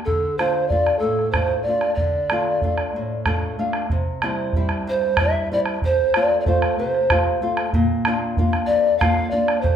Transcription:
0.05 0.68 D3 medium
0.05 0.36 A4 medium
0.05 bombo low medium
0.38 0.70 A3 soft
0.38 0.71 D4 soft
0.38 0.71 F4 medium
0.38 0.67 C5 medium
0.38 bombo rim medium
0.68 1.22 A3 soft
0.68 1.01 D5 medium
0.68 bombo low medium
0.72 1.23 D4 soft
0.72 1.23 F4 medium
0.87 bombo rim medium
0.99 1.65 A2 medium
0.99 1.33 A4 medium
1.19 bombo rim soft
1.31 1.66 A3 soft
1.31 1.67 D4 soft
1.31 1.67 F4 medium
1.31 1.62 C5 medium
1.31 bombo rim medium
1.31 bombo low medium
1.63 1.94 D5 medium
1.67 1.93 A3 soft
1.67 1.93 D4 soft
1.67 1.93 F4 soft
1.81 bombo rim medium
1.95 3.21 D5 medium
1.95 bombo rim soft
1.95 bombo low medium
2.00 2.61 D3 medium
2.30 2.62 A3 soft
2.30 2.62 D4 soft
2.30 2.62 F4 medium
2.30 bombo rim medium
2.62 3.14 A3 soft
2.62 3.14 D4 soft
2.62 3.14 F4 medium
2.62 bombo low medium
2.78 bombo rim medium
2.96 3.57 A2 medium
3.26 3.58 A3 soft
3.26 3.58 D4 soft
3.26 3.59 F4 soft
3.26 3.56 A4 medium
3.26 bombo rim medium
3.26 bombo low medium
3.42 bombo rim soft
3.59 3.84 A3 soft
3.59 3.85 D4 soft
3.59 3.85 F4 soft
3.59 3.89 F5 medium
3.73 bombo rim medium
3.90 4.53 C3 medium
3.90 bombo low medium
4.22 4.55 G3 medium
4.22 4.56 C4 soft
4.22 4.56 E4 medium
4.22 bombo rim medium
4.37 bombo rim soft
4.53 5.07 G3 medium
4.53 5.07 E4 medium
4.53 bombo low medium
4.57 5.07 C4 soft
4.69 bombo rim medium
4.87 5.49 G2 medium
4.87 5.18 C5 medium
5.01 bombo rim soft
5.17 5.50 G3 soft
5.17 5.50 C4 soft
5.17 5.49 E5 loud
5.17 bombo rim medium
5.17 bombo low medium
5.21 5.51 E4 medium
5.52 5.77 G3 soft
5.52 5.77 C4 soft
5.52 5.77 E4 medium
5.52 5.60 D5 medium
5.66 bombo rim soft
5.82 6.45 F2 medium
5.82 6.17 C5 medium
5.82 bombo low medium
6.14 6.45 A3 medium
6.14 6.46 C4 soft
6.14 6.47 F4 medium
6.14 6.40 D5 medium
6.14 bombo rim medium
6.30 bombo rim soft
6.40 6.48 D5 medium
6.46 6.97 A3 medium
6.46 6.98 C4 soft
6.46 6.98 F4 medium
6.46 6.77 C5 medium
6.46 bombo low medium
6.62 bombo rim medium
6.78 7.41 C3 medium
6.78 7.46 C5 medium
6.94 bombo rim soft
7.10 7.41 A3 soft
7.10 7.41 C4 soft
7.10 7.42 F4 medium
7.10 bombo rim medium
7.10 bombo low medium
7.42 7.67 A3 medium
7.42 7.68 C4 soft
7.42 7.68 F4 medium
7.57 bombo rim medium
7.73 8.35 A#2 medium
7.73 bombo low medium
8.05 8.37 A#3 soft
8.05 8.37 D4 soft
8.05 8.38 F4 medium
8.05 bombo rim medium
8.22 bombo rim soft
8.37 8.89 A#3 medium
8.37 8.89 D4 soft
8.37 8.89 F4 medium
8.37 bombo low medium
8.53 bombo rim medium
8.66 9.31 F2 medium
8.66 8.97 D5 medium
8.98 9.31 A#3 medium
8.98 9.31 D4 soft
8.98 9.33 F4 medium
8.98 9.32 F5 loud
8.98 bombo rim medium
8.98 bombo low medium
9.31 9.58 A#3 medium
9.31 9.58 D4 soft
9.31 9.59 F4 medium
9.31 9.63 D5 medium
9.48 bombo rim medium
9.61 9.76 F2 medium
9.61 9.76 C5 medium
9.61 bombo low medium

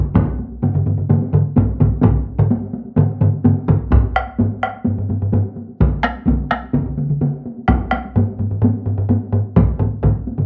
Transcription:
0.04 taiko high soft
0.14 taiko loud
0.14 taiko low-mid medium
0.14 taiko mid loud
0.14 taiko high medium
0.39 taiko high soft
0.52 taiko high soft
0.62 taiko low-mid medium
0.62 taiko mid medium
0.62 taiko high medium
0.74 taiko low-mid medium
0.74 taiko mid medium
0.74 taiko high soft
0.86 taiko low-mid medium
0.86 taiko mid medium
0.86 taiko high medium
0.97 taiko low-mid medium
0.97 taiko mid medium
0.97 taiko high soft
1.10 taiko low-mid loud
1.10 taiko mid medium
1.10 taiko high medium
1.21 taiko high medium
1.33 taiko low-mid loud
1.33 taiko mid loud
1.45 taiko high soft
1.56 taiko medium
1.56 taiko low-mid medium
1.56 taiko mid medium
1.56 taiko high medium
1.68 taiko high soft
1.80 taiko medium
1.80 taiko low-mid medium
1.80 taiko mid loud
1.80 taiko high medium
1.91 taiko high soft
2.02 taiko medium
2.02 taiko low-mid loud
2.02 taiko mid loud
2.02 taiko high medium
2.15 taiko high soft
2.38 taiko low-mid loud
2.38 taiko mid loud
2.38 taiko high soft
2.50 taiko high medium
2.62 taiko high soft
2.74 taiko high medium
2.85 taiko high soft
2.96 taiko low-mid loud
2.96 taiko mid loud
2.96 taiko high medium
3.21 taiko low-mid loud
3.21 taiko mid loud
3.21 taiko high medium
3.33 taiko high soft
3.45 taiko low-mid loud
3.45 taiko mid medium
3.45 taiko high medium
3.56 taiko high soft
3.68 taiko medium
3.68 taiko low-mid medium
3.68 taiko mid loud
3.68 taiko high medium
3.80 taiko high soft
3.91 taiko medium
3.91 taiko low-mid medium
3.91 taiko high medium
4.04 taiko high soft
4.16 taiko rim medium
4.28 taiko high soft
4.39 taiko low-mid medium
4.39 taiko high medium
4.51 taiko high soft
4.63 taiko rim medium
4.74 taiko high soft
4.85 taiko low-mid medium
4.85 taiko high medium
4.97 taiko low-mid medium
4.97 taiko high soft
5.09 taiko low-mid medium
5.09 taiko high medium
5.22 taiko low-mid medium
5.22 taiko high soft
5.33 taiko low-mid medium
5.33 taiko high medium
5.56 taiko high soft
5.69 taiko high soft
5.80 taiko medium
5.80 taiko mid medium
5.80 taiko high medium
5.93 taiko high soft
6.04 taiko rim medium
6.04 taiko high medium
6.15 taiko high soft
6.27 taiko medium
6.27 taiko mid loud
6.27 taiko high medium
6.40 taiko high soft
6.51 taiko rim medium
6.51 taiko high soft
6.63 taiko high soft
6.74 taiko medium
6.74 taiko mid medium
6.74 taiko high medium
6.86 taiko mid medium
6.86 taiko high soft
6.98 taiko mid medium
6.98 taiko high medium
7.10 taiko mid medium
7.10 taiko high soft
7.21 taiko mid medium
7.21 taiko high medium
7.46 taiko high soft
7.58 taiko high soft
7.68 taiko rim medium
7.68 taiko medium
7.68 taiko high medium
7.81 taiko high soft
7.91 taiko rim medium
7.91 taiko high soft
8.05 taiko high soft
8.16 taiko low-mid medium
8.16 taiko high medium
8.29 taiko high soft
8.39 taiko low-mid medium
8.39 taiko high soft
8.51 taiko low-mid medium
8.51 taiko high soft
8.62 taiko low-mid loud
8.62 taiko high medium
8.75 taiko high soft
8.86 taiko low-mid medium
8.86 taiko high soft
8.98 taiko low-mid medium
8.98 taiko high soft
9.09 taiko low-mid medium
9.09 taiko high medium
9.32 taiko low-mid medium
9.32 taiko high soft
9.45 taiko high soft
9.56 taiko medium
9.56 taiko low-mid medium
9.56 taiko mid loud
9.56 taiko high medium
9.69 taiko high soft
9.79 taiko low-mid medium
9.79 taiko mid medium
9.79 taiko high soft
9.93 taiko high soft
10.03 taiko medium
10.03 taiko low-mid medium
10.03 taiko mid medium
10.03 taiko high medium
10.16 taiko high soft
10.27 taiko high soft
10.38 taiko low-mid medium
10.38 taiko mid medium
10.38 taiko high soft

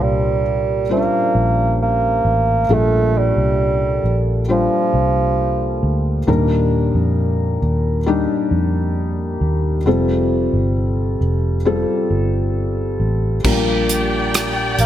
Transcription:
0.00 1.09 C2 medium
0.00 0.42 A#2 soft
0.00 0.81 G3 medium
0.00 0.91 G3 medium
0.00 0.82 D4 soft
0.00 0.82 F4 soft
0.00 0.82 A#4 medium
0.89 2.60 G3 medium
0.89 1.77 A#3 medium
0.89 0.97 C#4 soft
0.89 2.61 F4 soft
0.89 2.61 C5 medium
0.97 2.64 D4 medium
1.35 2.21 A#1 medium
1.82 2.74 A#3 medium
2.25 2.67 A1 medium
2.69 3.33 A#1 medium
2.69 4.00 A#2 soft
2.69 4.40 G3 medium
2.69 3.19 A3 medium
2.69 4.40 D4 soft
2.69 4.40 F4 soft
2.69 4.40 A4 medium
3.18 4.24 G3 medium
3.37 4.00 C2 medium
4.04 4.67 A#1 medium
4.48 5.81 F3 medium
4.48 6.19 G3 medium
4.48 6.19 D4 medium
4.48 6.19 F4 medium
4.48 6.20 C5 medium
4.94 5.79 C2 medium
5.83 6.25 D2 medium
6.27 6.91 D#2 medium
6.27 7.58 A#2 medium
6.27 7.98 G3 medium
6.27 7.98 D4 medium
6.27 7.98 D#4 medium
6.27 7.98 A#4 medium
6.95 7.58 F2 medium
7.62 8.25 D#2 medium
8.06 9.77 G3 medium
8.06 9.77 D4 medium
8.06 9.78 D#4 medium
8.06 9.78 G4 medium
8.51 9.37 F2 medium
9.41 9.83 D#2 medium
9.86 10.49 F1 medium
9.86 11.17 C3 medium
9.86 11.56 G3 medium
9.86 11.57 C4 medium
9.86 11.57 F4 medium
9.86 11.57 A4 medium
10.53 11.17 G1 medium
11.21 11.84 F1 medium
11.65 13.36 G3 medium
11.65 13.36 C4 medium
11.65 13.36 F4 medium
11.65 13.36 A4 medium
12.10 12.96 G1 medium
13.00 13.41 A1 medium
13.44 14.75 A#1 medium
13.44 14.75 A#2 medium
13.44 14.86 G3 medium
13.44 14.86 D4 medium
13.44 14.86 F4 medium
13.44 14.86 G4 medium
13.44 14.86 A#4 medium
13.44 14.86 D5 medium
13.44 14.86 G5 medium
13.44 kick medium
13.44 crash medium
13.89 closed hi-hat medium
14.34 cross-stick medium
14.34 closed hi-hat medium
14.79 14.86 A#1 medium
14.79 14.86 A#3 medium
14.79 closed hi-hat medium

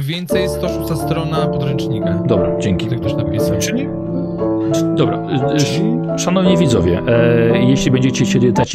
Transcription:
0.30 2.33 D2 soft
0.30 1.32 F4 soft
0.30 1.32 A4 soft
0.30 0.63 D5 soft
0.65 1.68 A2 soft
0.65 1.01 E5 soft
1.00 2.33 D3 soft
1.00 1.33 F5 soft
1.34 2.02 F3 soft
1.34 2.34 A4 soft
1.34 2.34 D5 soft
1.34 2.05 F5 medium
1.70 2.69 A2 soft
2.02 3.34 F3 soft
2.02 2.28 E5 soft
2.29 2.37 E5 soft
2.36 4.34 A1 soft
2.36 3.34 F4 soft
2.36 3.34 A4 soft
2.36 3.06 D5 soft
2.71 3.71 A2 soft
3.03 4.34 D3 soft
3.03 3.35 C#5 soft
3.37 4.04 F3 soft
3.37 4.35 F4 soft
3.37 4.35 A4 soft
3.37 4.09 D5 medium
3.72 4.37 A2 soft
4.06 4.38 F3 soft
4.38 6.41 A2 soft
4.38 5.37 E4 soft
4.38 5.37 A4 soft
4.38 4.73 C#5 medium
4.71 5.73 E3 soft
4.71 5.03 E5 medium
5.05 6.41 A3 soft
5.05 5.34 F5 medium
5.32 5.39 G5 soft
5.40 6.09 C#4 soft
5.40 6.41 A4 soft
5.40 6.41 C#5 soft
5.40 6.11 F5 medium
5.75 6.42 E3 soft
6.08 6.44 C#4 soft
6.08 6.41 E5 soft
6.45 8.52 E2 soft
6.45 7.46 G4 soft
6.45 7.46 B4 soft
6.45 7.16 D5 medium
6.80 7.84 B2 soft
7.14 8.52 E3 soft
7.14 7.50 C#5 soft
7.49 8.19 G3 soft
7.49 8.52 G4 soft
7.49 8.52 B4 soft
7.49 8.25 D5 soft
7.85 8.54 B2 soft
8.21 8.55 G3 soft
8.55 8.63 D2 soft
8.55 8.63 D5 soft
8.55 8.63 F5 soft
8.55 8.63 A5 medium

